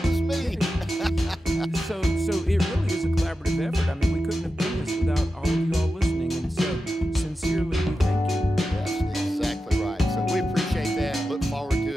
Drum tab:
HH |x-x-x-x-x-x-x-|x-x-x-x-x-x-x-|x-x-x-x-x-x-x-|x-x-x-x-x-x---|
SD |----o---o---o-|----o-------o-|----o-----o---|----o-------o-|
FT |--------------|--------------|--------------|-------------o|
BD |o-------o-----|o-------o-----|o-------o-----|o-------o--o--|

HH |x-x-x-x-x-x-x-|x-x-x-x-x-x-x-|
SD |----o---------|----o---------|
FT |--------------|--------------|
BD |o-----------o-|o-----------o-|